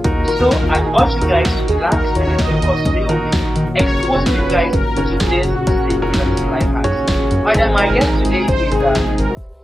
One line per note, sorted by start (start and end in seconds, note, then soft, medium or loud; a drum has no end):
0.00 7.50 A#2 medium
0.04 0.13 D#2 loud
0.04 3.76 D#3 medium
0.04 0.32 D#4 medium
0.04 0.24 D#4 medium
0.04 0.32 F#4 medium
0.04 5.63 F#4 medium
0.04 0.32 A#4 medium
0.04 kick loud
0.04 closed hi-hat medium
0.16 0.25 D#2 medium
0.28 0.47 F4 medium
0.28 0.76 A#4 medium
0.28 closed hi-hat medium
0.40 0.49 D#2 medium
0.40 1.05 D#4 medium
0.40 1.05 F#4 medium
0.40 1.05 A#4 medium
0.51 0.61 D#4 medium
0.51 kick loud
0.51 snare loud
0.51 closed hi-hat medium
0.63 0.72 D#2 loud
0.63 0.82 F4 medium
0.75 0.84 D#2 loud
0.75 0.97 G#4 medium
0.75 closed hi-hat medium
0.86 0.96 D#4 medium
0.98 1.07 D#2 loud
0.98 1.17 C#4 medium
0.98 1.23 A#4 medium
0.98 kick loud
0.98 closed hi-hat medium
1.22 1.31 D#2 loud
1.22 1.41 D#4 medium
1.22 1.78 D#4 medium
1.22 1.78 F#4 medium
1.22 1.65 F#4 loud
1.22 1.78 A#4 medium
1.22 closed hi-hat medium
1.33 1.42 D#2 medium
1.45 1.54 D#2 loud
1.45 1.55 F#4 medium
1.45 kick loud
1.45 snare loud
1.45 closed hi-hat medium
1.57 1.76 D#4 medium
1.68 1.77 D#2 loud
1.68 1.93 G#4 medium
1.68 closed hi-hat medium
1.80 1.90 F#4 medium
1.92 2.01 D#2 loud
1.92 2.11 D#4 medium
1.92 2.20 D#4 medium
1.92 2.20 F#4 medium
1.92 2.20 A#4 medium
1.92 2.16 A#4 loud
1.92 kick loud
1.92 closed hi-hat medium
2.15 2.24 D#2 loud
2.15 2.35 F4 medium
2.15 2.37 C#5 loud
2.15 closed hi-hat medium
2.27 2.36 D#2 medium
2.27 2.92 D#4 medium
2.27 2.92 F#4 medium
2.27 2.92 A#4 medium
2.39 2.48 D#2 loud
2.39 2.48 D#4 medium
2.39 3.52 D#5 loud
2.39 kick loud
2.39 snare loud
2.39 closed hi-hat medium
2.50 2.59 D#3 loud
2.50 2.70 F4 medium
2.62 2.71 D#2 loud
2.62 closed hi-hat medium
2.74 2.83 D#4 medium
2.85 2.94 D#2 loud
2.85 3.05 C#4 medium
2.85 kick loud
2.85 closed hi-hat medium
3.09 3.18 D#3 loud
3.09 3.28 D#4 medium
3.09 3.65 D#4 medium
3.09 3.65 F#4 medium
3.09 3.65 A#4 medium
3.09 closed hi-hat medium
3.32 3.42 D#2 loud
3.32 3.42 F#4 medium
3.32 kick loud
3.32 snare loud
3.32 closed hi-hat medium
3.44 3.63 D#4 medium
3.56 3.65 D#3 medium
3.56 closed hi-hat medium
3.68 3.77 F#4 medium
3.79 3.88 F#1 loud
3.79 7.51 C#3 medium
3.79 4.07 C#4 medium
3.79 3.99 C#4 loud
3.79 4.07 F#4 medium
3.79 4.07 A#4 medium
3.79 4.28 C#5 loud
3.79 kick loud
3.79 closed hi-hat medium
3.91 4.00 F#1 medium
4.03 4.22 F4 medium
4.03 closed hi-hat medium
4.15 4.24 F#1 medium
4.15 4.80 C#4 medium
4.15 4.80 F#4 medium
4.15 4.80 C#5 medium
4.26 4.36 D#4 medium
4.26 4.75 B4 loud
4.26 kick loud
4.26 snare loud
4.26 closed hi-hat medium
4.38 4.47 F#1 medium
4.38 4.57 F4 medium
4.50 4.59 F#1 loud
4.50 closed hi-hat medium
4.62 4.71 D#4 medium
4.73 4.82 F#1 medium
4.73 4.92 C#4 medium
4.73 5.22 A#4 loud
4.73 kick loud
4.73 closed hi-hat medium
4.97 5.06 F#1 loud
4.97 5.53 C#4 medium
4.97 5.16 D#4 medium
4.97 5.53 F#4 medium
4.97 5.53 A#4 medium
4.97 closed hi-hat medium
5.09 5.17 F#1 medium
5.20 5.29 F#1 loud
5.20 5.30 F4 medium
5.20 5.44 G#4 medium
5.20 kick loud
5.20 snare loud
5.20 closed hi-hat medium
5.32 5.51 C#4 medium
5.43 5.53 F#1 loud
5.43 6.80 F#4 medium
5.43 closed hi-hat medium
5.55 5.65 F#4 medium
5.67 5.76 F#1 loud
5.67 5.86 C#4 medium
5.67 5.95 C#4 medium
5.67 5.95 F#4 medium
5.67 7.53 G#4 medium
5.67 5.95 A#4 medium
5.67 kick loud
5.67 closed hi-hat medium
5.90 5.99 F#1 loud
5.90 6.10 F4 medium
5.90 closed hi-hat medium
6.02 6.11 F#1 loud
6.02 6.67 C#4 medium
6.02 6.67 F#4 medium
6.02 6.67 A#4 loud
6.14 6.23 F#1 loud
6.14 6.23 D#4 medium
6.14 kick loud
6.14 snare loud
6.14 closed hi-hat medium
6.25 6.35 F#2 medium
6.25 6.45 F4 medium
6.37 6.46 F#1 loud
6.37 closed hi-hat medium
6.49 6.59 D#4 medium
6.61 6.70 F#1 loud
6.61 6.80 C#4 medium
6.61 kick loud
6.61 closed hi-hat medium
6.84 6.93 F#2 loud
6.84 7.40 C#4 medium
6.84 7.03 D#4 medium
6.84 7.40 F#4 medium
6.84 7.06 C#5 loud
6.84 closed hi-hat medium
7.08 7.17 F#1 loud
7.08 7.17 F4 medium
7.08 7.51 C#5 medium
7.08 kick loud
7.08 snare loud
7.08 closed hi-hat medium
7.19 7.38 C#4 medium
7.31 7.40 F#2 loud
7.31 closed hi-hat medium
7.43 7.52 F#4 medium
7.54 7.63 G#1 loud
7.54 9.35 C3 medium
7.54 9.35 G#3 medium
7.54 7.82 C4 medium
7.54 7.74 D#4 medium
7.54 7.83 D#4 medium
7.54 9.35 D#4 medium
7.54 7.83 G#4 loud
7.54 kick loud
7.54 closed hi-hat medium
7.66 7.75 G#1 loud
7.78 7.97 F4 medium
7.78 8.22 A#4 loud
7.78 closed hi-hat medium
7.90 7.98 G#1 loud
7.90 8.55 C4 medium
7.90 8.55 D#4 medium
7.90 8.55 G#4 medium
8.01 8.11 D#4 medium
8.01 kick loud
8.01 snare loud
8.01 closed hi-hat medium
8.13 8.22 G#1 loud
8.13 8.32 F4 medium
8.25 8.34 G#1 medium
8.25 8.47 G#4 medium
8.25 closed hi-hat medium
8.37 8.46 D#4 medium
8.48 8.57 G#1 loud
8.48 8.67 C#4 medium
8.48 8.73 C5 loud
8.48 kick loud
8.48 closed hi-hat medium
8.71 8.80 G#1 loud
8.71 9.28 C4 medium
8.71 9.28 D#4 medium
8.71 8.91 D#4 medium
8.71 9.28 G#4 medium
8.71 9.20 G#4 loud
8.71 closed hi-hat medium
8.83 8.92 G#1 medium
8.95 9.04 G#1 loud
8.95 9.05 F4 medium
8.95 kick loud
8.95 snare loud
8.95 closed hi-hat medium
9.07 9.26 D#4 medium
9.18 9.27 G#1 loud
9.18 9.35 A#4 medium
9.18 closed hi-hat medium
9.30 9.35 F#4 medium